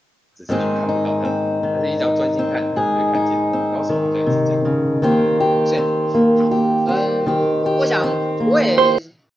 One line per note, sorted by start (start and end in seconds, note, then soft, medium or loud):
0.49 2.71 G#2 medium
0.49 1.62 D#3 soft
0.49 1.24 C4 soft
0.49 0.88 D#4 soft
0.49 2.72 G#4 soft
0.89 2.00 D#4 soft
1.25 2.38 C4 soft
1.63 3.88 D#3 soft
2.00 3.14 D#4 soft
2.39 3.53 C4 soft
2.76 4.97 G#2 medium
2.76 4.97 G#4 soft
3.15 5.03 D#4 soft
3.53 5.03 C4 soft
3.89 5.01 D#3 soft
4.26 4.64 C3 soft
4.65 5.02 C#3 soft
5.02 7.25 D#3 medium
5.02 6.14 A#3 soft
5.02 5.78 C4 soft
5.02 5.40 G4 medium
5.40 6.50 G4 medium
5.78 6.88 C4 soft
6.14 7.23 A#3 soft
6.51 7.22 G4 soft
6.89 8.02 C4 soft
7.26 8.98 D#3 medium
7.26 7.65 G4 soft
7.66 8.78 G4 medium
8.04 8.98 C4 soft
8.40 8.98 A#3 soft
8.78 8.98 G4 soft
8.78 8.98 C5 medium